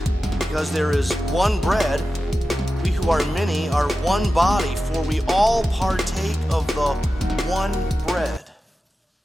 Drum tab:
RD |x---x---x---xxxxx---x---x---x---|x---x---x---x---x---x---x---x---|x---x---x---x---x---x---x---x---|x---x---x---x---x-x-x---x---x---|
HH |x---x-x-x---x---x---x-x-x-x-x---|x---x-x-x---x---x---x-x-x-x-x---|x---x-x-x---x---x---x-x-x-x-x---|x---x-x-x---x---x---x-x-x-x-x---|
TB |----x-------x-------x-x-----x-x-|----x-------x-------x-x-----x-x-|----x-------x-------x-x-----x-x-|----x-------x-------x-x-----x-x-|
SD |----o-o-o---oooo------o-o-------|----o-o-o---------------o-o---o-|----o-o-o-------------o-o---o---|----o-o-o-------o-o-----o-o---o-|
BD |o---o---------------o-----------|o---o---------------o-----------|o---o---------------o-----------|o---o---------------o-----------|

RD |x---x---x---xxxxx---x---x---x---|x---x---x---x---x---x---x---x---|
HH |x---x-x-x---x---x---x-x-x-x-x---|x---x-x-x---x---x---x-x-x-x-x---|
TB |----x-------x-------x-x-----x-x-|----x-------x-------x-x-----x---|
SD |----o-o-o---oooo------o-o-------|----o-o-o---------------o-o-----|
BD |o---o---------------o-----------|o---o---------------o-----------|